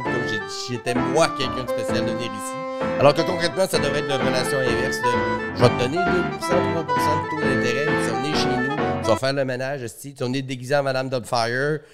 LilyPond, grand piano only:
\new Staff \with { instrumentName = "Grand piano" } { \clef bass \time 4/4 \key a \minor \tempo 4 = 131 <d, d f a d' a'>8 r4. <e, e b d' gis'>8 r8 <b,, b,>8 r8 | <a,, a, e a c' a'>8 r4. <e,, e, e a c' a'>8 r8 <a,, a,>8 r8 | <a,, a, e a c' a'>8 r8 <e,, e, e a c' a'>8 r8 <d, d f a d' a'>8 r8 <a,, a, f a d' a'>8 r32 e,32 f,32 fis,32 | <g,, g, d g b g'>8 r8 <d, d g b g'>8 r8 <g,, g, e g b g'>8 r8 <g,, g, e g b g'>8 r8 |
<a,, a, e a c' a'>8 r8 <e,, e, e a c' a'>8 r8 <b,, b, dis a b fis'>8 r8 <fis,, fis, dis a b fis'>8 r8 | }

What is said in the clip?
Puis comme j'étais moi quelqu'un de spécial de venir ici. Alors que concrètement, ça devrait être la relation inverse de je vais te donner 2 3 de taux d'intérêt, mais tu vas venir chez nous, tu vas faire le ménage, tu vas venir déguisé en Madame Dubfire.